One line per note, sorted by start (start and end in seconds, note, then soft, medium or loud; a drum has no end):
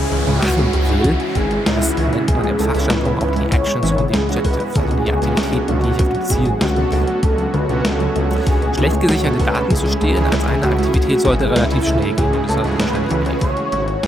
0.00 4.72 G#2 medium
0.00 4.72 C#3 medium
0.00 0.24 E3 medium
0.00 4.72 E3 medium
0.00 0.24 G#3 medium
0.00 0.23 C#4 medium
0.00 2.26 C#4 medium
0.00 0.23 E4 medium
0.00 4.72 E4 medium
0.00 0.44 G#4 loud
0.00 0.44 G#4 medium
0.00 downlifter medium
0.12 0.23 C#2 medium
0.12 0.25 E3 loud
0.12 closed hi-hat soft
0.27 0.39 C#2 medium
0.27 0.40 C#3 loud
0.27 0.85 E3 loud
0.27 0.85 G#3 medium
0.27 0.85 C#4 medium
0.27 0.85 E4 loud
0.27 closed hi-hat soft
0.42 0.66 C#2 medium
0.42 0.48 C#4 medium
0.42 0.74 F#4 loud
0.42 0.70 F#4 medium
0.42 snare loud
0.42 closed hi-hat loud
0.58 0.63 G#3 medium
0.58 closed hi-hat soft
0.73 0.97 C#2 loud
0.73 0.79 C#4 medium
0.73 1.37 F#4 loud
0.73 1.31 F#4 medium
0.73 closed hi-hat medium
0.89 1.32 E3 medium
0.89 0.98 G#3 medium
0.89 1.32 G#3 medium
0.89 1.32 C#4 medium
0.89 1.32 E4 loud
0.89 closed hi-hat soft
1.04 1.16 C#2 medium
1.04 1.18 E3 loud
1.04 kick loud
1.04 closed hi-hat medium
1.20 1.33 C#3 loud
1.20 closed hi-hat soft
1.35 1.59 G#1 loud
1.35 1.45 E3 loud
1.35 1.45 G#3 medium
1.35 1.41 C#4 medium
1.35 1.45 C#4 medium
1.35 1.45 E4 loud
1.35 1.65 G#4 loud
1.35 1.64 G#4 medium
1.35 kick medium
1.35 closed hi-hat medium
1.51 1.56 G#3 medium
1.51 closed hi-hat soft
1.66 1.90 C#2 medium
1.66 1.72 C#4 medium
1.66 2.24 E4 medium
1.66 snare loud
1.66 closed hi-hat loud
1.82 2.25 E3 medium
1.82 1.91 G#3 medium
1.82 2.25 G#3 medium
1.82 2.25 C#4 medium
1.82 2.25 F#4 loud
1.82 closed hi-hat soft
1.97 2.09 C#2 loud
1.97 2.10 E3 loud
1.97 open hi-hat medium
2.13 2.26 C#3 loud
2.13 closed hi-hat soft
2.28 2.52 C#2 medium
2.28 2.71 E3 medium
2.28 2.71 G#3 medium
2.28 7.19 B3 medium
2.28 2.33 C#4 medium
2.28 2.71 C#4 medium
2.28 2.71 E4 medium
2.28 2.57 G#4 loud
2.28 2.60 G#4 loud
2.28 kick loud
2.28 closed hi-hat loud
2.44 2.49 G#3 medium
2.44 closed hi-hat soft
2.59 2.71 C#2 medium
2.59 2.64 C#4 medium
2.59 2.91 A4 medium
2.59 2.88 A4 medium
2.59 closed hi-hat soft
2.74 2.86 C#2 medium
2.74 3.33 E3 loud
2.74 2.83 G#3 medium
2.74 3.33 G#3 medium
2.74 3.33 C#4 medium
2.74 3.33 E4 loud
2.74 closed hi-hat soft
2.90 3.14 C#2 medium
2.90 3.03 E3 loud
2.90 3.53 B4 loud
2.90 3.48 B4 loud
2.90 snare loud
2.90 closed hi-hat loud
3.05 3.19 C#3 loud
3.05 closed hi-hat soft
3.21 3.44 C#2 loud
3.21 3.26 C#4 medium
3.21 closed hi-hat medium
3.36 3.79 E3 medium
3.36 3.42 G#3 medium
3.36 3.79 G#3 medium
3.36 3.79 C#4 medium
3.36 3.79 E4 loud
3.36 closed hi-hat soft
3.52 3.64 C#2 medium
3.52 3.57 C#4 medium
3.52 4.15 C#5 loud
3.52 4.10 C#5 loud
3.52 kick loud
3.52 closed hi-hat loud
3.67 3.76 G#3 medium
3.67 closed hi-hat soft
3.83 4.06 G#1 loud
3.83 3.96 E3 loud
3.83 3.92 E3 loud
3.83 3.92 G#3 medium
3.83 3.92 C#4 medium
3.83 3.92 E4 loud
3.83 closed hi-hat medium
3.98 4.11 C#3 loud
3.98 closed hi-hat soft
4.14 4.37 C#2 medium
4.14 4.19 C#4 medium
4.14 4.46 G#4 medium
4.14 4.43 G#4 loud
4.14 snare loud
4.14 closed hi-hat loud
4.29 4.72 E3 loud
4.29 4.35 G#3 medium
4.29 4.72 G#3 medium
4.29 4.72 C#4 medium
4.29 4.72 F#4 loud
4.29 closed hi-hat soft
4.45 4.56 C#2 loud
4.45 4.50 C#4 medium
4.45 4.77 B4 loud
4.45 4.74 B4 medium
4.45 kick medium
4.45 open hi-hat medium
4.60 4.69 G#3 medium
4.60 closed hi-hat soft
4.75 4.99 C#2 loud
4.75 4.89 D3 loud
4.75 9.66 F#3 medium
4.75 14.06 A3 medium
4.75 5.18 A3 medium
4.75 5.18 B3 medium
4.75 5.18 C#4 medium
4.75 5.18 D4 medium
4.75 9.66 F#4 medium
4.75 5.18 F#4 medium
4.75 5.68 G#4 loud
4.75 5.65 G#4 loud
4.75 kick loud
4.75 closed hi-hat loud
4.91 5.04 B2 loud
4.91 closed hi-hat soft
5.06 5.18 C#2 medium
5.06 5.12 A3 medium
5.06 closed hi-hat soft
5.22 5.34 C#2 medium
5.22 5.27 F#3 medium
5.22 5.80 A3 medium
5.22 5.80 B3 medium
5.22 5.80 C#4 loud
5.22 5.80 D4 medium
5.22 5.80 F#4 loud
5.22 closed hi-hat soft
5.37 5.61 C#2 medium
5.37 5.43 A3 medium
5.37 snare loud
5.37 closed hi-hat loud
5.53 5.62 F#3 medium
5.53 closed hi-hat soft
5.68 5.92 C#2 loud
5.68 5.82 D3 loud
5.68 6.32 F#4 loud
5.68 6.26 F#4 medium
5.68 closed hi-hat medium
5.84 5.97 B2 loud
5.84 6.27 A3 medium
5.84 6.27 B3 medium
5.84 6.27 C#4 medium
5.84 6.27 D4 medium
5.84 6.27 F#4 loud
5.84 closed hi-hat soft
5.99 6.11 C#2 medium
5.99 6.05 A3 medium
5.99 kick loud
5.99 closed hi-hat loud
6.15 6.20 F#3 medium
6.15 closed hi-hat soft
6.30 6.54 G#1 loud
6.30 6.40 C#3 loud
6.30 6.40 A3 medium
6.30 6.36 A3 medium
6.30 6.40 B3 medium
6.30 6.40 D4 medium
6.30 6.40 E4 loud
6.30 6.63 G#4 loud
6.30 6.59 G#4 medium
6.30 kick medium
6.30 closed hi-hat medium
6.46 6.55 F#3 medium
6.46 closed hi-hat soft
6.61 6.85 C#2 medium
6.61 6.74 D3 loud
6.61 7.19 F#4 medium
6.61 7.25 F#4 loud
6.61 snare loud
6.61 closed hi-hat loud
6.76 6.90 B2 loud
6.76 7.19 A3 medium
6.76 7.19 B3 medium
6.76 7.19 C#4 medium
6.76 7.19 D4 medium
6.76 7.19 A4 loud
6.76 closed hi-hat soft
6.92 7.04 C#2 medium
6.92 6.97 A3 medium
6.92 open hi-hat medium
7.07 7.13 F#3 medium
7.07 closed hi-hat soft
7.23 7.46 C#2 loud
7.23 7.66 A3 medium
7.23 7.28 A3 medium
7.23 7.66 B3 medium
7.23 7.66 C#4 medium
7.23 7.66 D4 medium
7.23 7.66 F#4 medium
7.23 7.52 A4 loud
7.23 7.56 A4 loud
7.23 9.68 C#5 medium
7.23 kick loud
7.23 closed hi-hat medium
7.38 7.47 F#3 medium
7.38 closed hi-hat soft
7.54 7.66 C#2 medium
7.54 7.67 D3 loud
7.54 7.83 B4 medium
7.54 7.87 B4 medium
7.54 closed hi-hat soft
7.69 7.81 C#2 medium
7.69 7.83 B2 medium
7.69 8.28 A3 medium
7.69 8.28 B3 medium
7.69 8.28 C#4 loud
7.69 8.28 D4 medium
7.69 8.28 F#4 loud
7.69 closed hi-hat soft
7.85 8.08 C#2 medium
7.85 7.90 A3 medium
7.85 8.43 A4 medium
7.85 8.47 A4 loud
7.85 snare loud
7.85 closed hi-hat loud
8.00 8.06 F#3 medium
8.00 closed hi-hat soft
8.16 8.39 C#2 loud
8.16 8.21 A3 medium
8.16 closed hi-hat medium
8.31 8.40 F#3 medium
8.31 8.74 A3 medium
8.31 8.74 B3 medium
8.31 8.74 C#4 medium
8.31 8.74 D4 medium
8.31 8.74 F#4 loud
8.31 closed hi-hat soft
8.47 8.70 C#2 loud
8.47 8.60 D3 loud
8.47 9.05 G#4 medium
8.47 9.10 G#4 loud
8.47 kick loud
8.47 closed hi-hat medium
8.62 8.75 B2 loud
8.62 closed hi-hat soft
8.77 9.01 C#2 loud
8.77 8.87 C#3 loud
8.77 8.87 A3 medium
8.77 8.87 B3 medium
8.77 8.87 D4 medium
8.77 8.87 E4 loud
8.77 8.86 F#4 medium
8.77 closed hi-hat medium
8.93 9.02 A3 medium
8.93 closed hi-hat soft
9.08 9.32 C#2 loud
9.08 9.17 F#3 medium
9.08 9.41 F#4 loud
9.08 9.38 F#4 loud
9.08 snare loud
9.08 closed hi-hat medium
9.24 9.33 B2 loud
9.24 9.67 A3 medium
9.24 9.67 B3 medium
9.24 9.67 C#4 medium
9.24 9.67 D4 medium
9.24 9.67 A4 loud
9.24 closed hi-hat soft
9.39 9.63 C#2 loud
9.39 9.48 B2 medium
9.39 9.68 B4 medium
9.39 9.72 B4 loud
9.39 kick medium
9.39 open hi-hat medium
9.55 9.60 B2 medium
9.55 closed hi-hat soft
9.70 9.94 C#2 medium
9.70 14.06 C#3 medium
9.70 10.13 C#3 medium
9.70 14.06 E3 medium
9.70 9.76 A3 medium
9.70 10.13 A3 medium
9.70 10.13 C#4 medium
9.70 10.13 E4 medium
9.70 12.16 E4 loud
9.70 10.13 G#4 medium
9.70 10.59 G#4 loud
9.70 10.65 G#4 loud
9.70 kick loud
9.70 closed hi-hat medium
9.86 9.91 G#3 medium
9.86 closed hi-hat soft
10.01 10.13 C#2 medium
10.01 10.07 A3 medium
10.01 closed hi-hat soft
10.17 10.29 C#2 medium
10.17 10.75 C#3 loud
10.17 10.26 G#3 medium
10.17 10.75 A3 medium
10.17 10.75 C#4 medium
10.17 10.75 E4 medium
10.17 10.75 G#4 loud
10.17 closed hi-hat soft
10.32 10.56 C#2 medium
10.32 10.46 E3 loud
10.32 snare loud
10.32 closed hi-hat medium
10.48 10.61 C#3 loud
10.48 closed hi-hat soft
10.63 10.87 C#2 loud
10.63 10.69 A3 medium
10.63 11.21 F#4 loud
10.63 11.27 F#4 loud
10.63 closed hi-hat medium
10.79 11.21 C#3 medium
10.79 10.84 G#3 medium
10.79 11.21 A3 medium
10.79 11.21 C#4 medium
10.79 11.21 E4 medium
10.79 11.21 G#4 loud
10.79 closed hi-hat soft
10.94 11.06 C#2 medium
10.94 10.99 A3 medium
10.94 kick loud
10.94 closed hi-hat medium
11.09 11.18 G#3 medium
11.09 closed hi-hat soft
11.25 11.49 G#1 loud
11.25 11.35 C#3 loud
11.25 11.38 E3 loud
11.25 11.35 A3 medium
11.25 11.35 C#4 medium
11.25 11.35 E4 medium
11.25 11.34 F#4 loud
11.25 11.58 G#4 loud
11.25 11.54 G#4 loud
11.25 kick medium
11.25 closed hi-hat medium
11.41 11.54 C#3 loud
11.41 closed hi-hat soft
11.56 11.80 C#2 medium
11.56 11.61 A3 medium
11.56 12.14 E4 loud
11.56 12.19 E4 loud
11.56 snare loud
11.56 closed hi-hat medium
11.71 12.14 C#3 medium
11.71 11.77 G#3 medium
11.71 12.14 A3 medium
11.71 12.14 C#4 medium
11.71 12.14 E4 medium
11.71 12.14 A4 loud
11.71 closed hi-hat soft
11.87 11.99 C#2 loud
11.87 11.92 A3 medium
11.87 open hi-hat medium
12.02 12.11 G#3 medium
12.02 closed hi-hat soft
12.18 12.41 C#2 medium
12.18 12.61 C#3 medium
12.18 12.31 E3 loud
12.18 12.61 A3 medium
12.18 12.61 C#4 medium
12.18 12.61 E4 medium
12.18 14.06 F#4 loud
12.18 12.49 G#4 loud
12.18 12.47 G#4 loud
12.18 12.61 G#4 medium
12.18 kick loud
12.18 closed hi-hat loud
12.33 12.47 C#3 loud
12.33 closed hi-hat soft
12.49 12.61 C#2 medium
12.49 12.54 A3 medium
12.49 12.63 A4 loud
12.49 closed hi-hat soft
12.64 12.76 C#2 medium
12.64 13.22 C#3 loud
12.64 12.70 G#3 medium
12.64 13.22 A3 medium
12.64 13.22 C#4 medium
12.64 13.22 E4 medium
12.64 13.22 G#4 loud
12.64 closed hi-hat soft
12.80 13.03 C#2 medium
12.80 12.85 A3 medium
12.80 13.38 B4 loud
12.80 snare loud
12.80 closed hi-hat medium
12.95 13.04 G#3 medium
12.95 closed hi-hat soft
13.11 13.34 C#2 loud
13.11 13.24 E3 loud
13.11 closed hi-hat medium
13.26 13.39 C#3 loud
13.26 13.69 C#3 medium
13.26 13.69 A3 medium
13.26 13.69 C#4 medium
13.26 13.69 E4 medium
13.26 13.69 G#4 loud
13.26 closed hi-hat soft
13.41 13.53 C#2 medium
13.41 13.47 A3 medium
13.41 14.05 C#5 loud
13.41 14.00 C#5 loud
13.41 kick loud
13.41 closed hi-hat medium
13.57 13.62 G#3 medium
13.57 closed hi-hat soft
13.72 13.96 G#1 loud
13.72 13.82 C#3 loud
13.72 13.82 A3 medium
13.72 13.78 A3 medium
13.72 13.82 C#4 medium
13.72 13.82 E4 medium
13.72 13.82 F#4 loud
13.72 closed hi-hat medium
13.88 13.97 G#3 medium
13.88 closed hi-hat soft